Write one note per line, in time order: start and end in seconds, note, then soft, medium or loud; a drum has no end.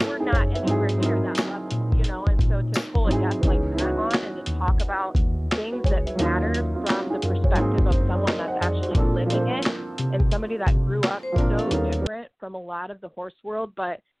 0.00 0.63 F#3 medium
0.00 0.69 C#4 medium
0.00 0.69 E4 medium
0.00 0.69 F#4 medium
0.00 0.69 A4 medium
0.00 finger snap medium
0.00 snare loud
0.00 closed hi-hat medium
0.20 0.32 D#4 medium
0.20 0.32 G#4 medium
0.33 0.53 F#2 medium
0.33 0.54 G#4 medium
0.33 0.53 C#5 medium
0.33 kick medium
0.33 closed hi-hat medium
0.54 0.87 B4 medium
0.54 0.87 E5 medium
0.54 closed hi-hat soft
0.63 0.95 F#3 medium
0.63 0.96 C4 medium
0.67 1.19 G#2 medium
0.67 0.97 D#4 medium
0.67 0.98 E4 medium
0.67 0.99 G#4 loud
0.67 closed hi-hat medium
0.89 closed hi-hat soft
0.98 2.15 F#3 medium
0.98 2.16 C4 medium
0.98 2.17 D#4 medium
1.03 2.18 E4 medium
1.03 2.19 A#4 medium
1.03 closed hi-hat medium
1.35 finger snap medium
1.35 snare loud
1.35 closed hi-hat medium
1.35 tambourine medium
1.71 2.03 A#2 medium
1.71 closed hi-hat medium
1.92 kick medium
2.04 closed hi-hat medium
2.27 kick medium
2.39 2.71 A#2 medium
2.39 kick medium
2.39 closed hi-hat medium
2.74 finger snap medium
2.74 snare loud
2.74 closed hi-hat medium
2.74 tambourine medium
2.95 kick medium
3.04 3.36 F#3 medium
3.04 3.37 C4 medium
3.08 3.29 G#2 medium
3.08 3.38 D#4 medium
3.08 3.39 E4 medium
3.08 3.40 G#4 medium
3.08 closed hi-hat medium
3.31 closed hi-hat soft
3.39 3.71 E3 medium
3.39 3.72 B3 medium
3.39 3.73 C#4 medium
3.39 kick loud
3.39 closed hi-hat medium
3.43 3.95 C#2 medium
3.43 3.74 D#4 medium
3.43 3.75 G#4 medium
3.74 4.92 B3 medium
3.74 4.91 E4 medium
3.78 4.93 C#4 medium
3.78 4.94 D#4 medium
3.78 4.95 F#4 medium
3.78 closed hi-hat medium
4.11 finger snap medium
4.11 snare loud
4.11 closed hi-hat medium
4.46 4.78 D#2 medium
4.46 closed hi-hat medium
4.68 kick medium
4.80 closed hi-hat medium
5.15 5.47 D#2 loud
5.15 kick medium
5.15 closed hi-hat medium
5.51 finger snap medium
5.51 snare loud
5.51 closed hi-hat medium
5.72 5.84 F#4 medium
5.72 5.84 B4 medium
5.84 6.04 C#2 medium
5.84 6.06 G#4 medium
5.84 6.05 C#5 medium
5.84 kick medium
5.84 closed hi-hat medium
6.06 6.39 B4 medium
6.06 6.39 E5 medium
6.06 closed hi-hat soft
6.15 6.47 F#3 medium
6.15 6.48 A#3 medium
6.15 closed hi-hat medium
6.20 6.71 D#2 loud
6.20 6.49 C#4 medium
6.20 6.50 D#4 medium
6.20 6.51 F4 medium
6.54 closed hi-hat medium
6.75 6.88 C4 soft
6.75 6.87 F4 medium
6.87 7.09 C#4 medium
6.87 7.08 F#4 medium
6.87 finger snap medium
6.87 snare loud
6.87 closed hi-hat medium
7.10 7.22 D#4 medium
7.10 7.22 G#4 medium
7.22 7.54 F#2 medium
7.22 7.43 F4 medium
7.22 7.43 A#4 medium
7.22 closed hi-hat medium
7.44 7.60 G#4 soft
7.44 7.77 C#5 medium
7.44 kick medium
7.53 8.44 F#3 medium
7.53 8.45 A#3 medium
7.53 closed hi-hat medium
7.57 7.89 G#2 medium
7.57 8.46 C4 medium
7.57 8.47 D#4 medium
7.57 7.93 G#4 medium
7.78 kick medium
7.91 8.23 F#2 loud
7.91 8.12 F#4 soft
7.91 8.12 C5 medium
7.91 kick medium
7.91 closed hi-hat medium
8.13 8.26 G#4 medium
8.13 8.25 D5 medium
8.27 8.47 A#4 medium
8.27 8.47 D#5 medium
8.27 finger snap medium
8.27 snare loud
8.27 closed hi-hat medium
8.48 8.60 C5 medium
8.48 8.60 F#5 medium
8.61 8.80 F2 medium
8.61 8.81 G#4 medium
8.61 8.81 D5 medium
8.61 closed hi-hat medium
8.82 9.15 F#4 medium
8.82 9.15 C5 medium
8.82 closed hi-hat soft
8.91 9.23 F3 medium
8.91 9.24 A#3 medium
8.91 9.25 C4 medium
8.91 kick loud
8.95 9.47 A#2 loud
8.95 9.26 D4 medium
8.95 9.27 A4 medium
8.95 closed hi-hat medium
9.26 10.43 F3 medium
9.26 10.44 A#3 medium
9.26 10.45 C4 medium
9.30 10.46 D4 medium
9.30 10.47 C5 medium
9.30 closed hi-hat medium
9.62 finger snap medium
9.62 snare loud
9.62 closed hi-hat medium
9.98 10.30 C3 medium
9.98 closed hi-hat medium
10.20 kick medium
10.31 closed hi-hat medium
10.67 10.99 C3 medium
10.67 kick medium
10.67 closed hi-hat medium
11.03 finger snap medium
11.03 snare loud
11.03 closed hi-hat medium
11.23 11.36 C5 medium
11.32 11.64 F3 medium
11.32 11.65 A#3 medium
11.32 kick medium
11.36 11.56 A#2 medium
11.36 11.66 C4 medium
11.36 11.67 D4 medium
11.36 11.57 F4 medium
11.36 11.68 A#4 medium
11.36 11.57 D5 medium
11.36 closed hi-hat medium
11.58 11.91 A4 medium
11.58 11.90 F5 medium
11.58 closed hi-hat soft
11.67 12.07 D#2 loud
11.67 11.99 G3 medium
11.67 12.00 B3 medium
11.67 12.01 C#4 medium
11.67 closed hi-hat medium
11.73 12.02 D#4 medium
11.73 12.02 A#4 medium
11.93 closed hi-hat soft
12.01 12.07 G3 medium
12.01 12.07 B3 medium